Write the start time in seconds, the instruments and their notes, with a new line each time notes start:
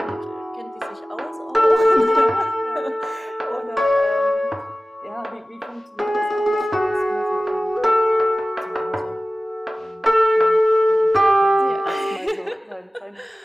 Already playing: santur E4 F#4 G#4
0.09 tombak dum
0.82 tombak tek
1.19 tombak tek
1.55 santur A4, ney A4, tombak tek
1.63 santur A4
1.70 santur A4
1.77 santur A4
1.85 santur A4
1.93 santur A4
1.99 santur A4
2.07 santur A4
2.15 santur A4
2.29 tombak dum
3.03 tombak tek
3.40 tombak tek
3.77 santur C#5, ney C#5, tombak tek
4.52 tombak dum
5.25 tombak tek
5.62 tombak tek
5.98 ney G#4, santur G#4, tombak tek
6.07 santur G#4
6.14 santur G#4
6.22 santur G#4
6.30 santur G#4
6.38 santur G#4
6.46 santur G#4
6.53 santur G#4
6.60 santur G#4
6.72 santur F#4, ney F#4, tombak dum
7.47 tombak tek
7.77 ney B4
7.84 santur A4, ney A4, tombak tek
8.20 tombak tek
8.38 tombak ka
8.57 tombak tek
8.75 tombak ka
8.94 tombak dum
9.67 tombak tek
10.04 santur A4, ney A4, tombak tek
10.41 tombak tek
11.15 ney G4, santur G4, tombak dum
11.21 ney A4
11.29 ney G4
11.88 tombak tek